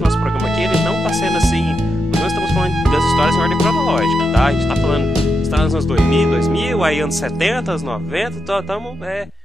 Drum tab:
CC |--------|--------|x-------|
RD |xxxxxxxx|xxxxxxxx|--------|
SD |--o---o-|--o---o-|--------|
BD |o---o---|o---o--o|o-------|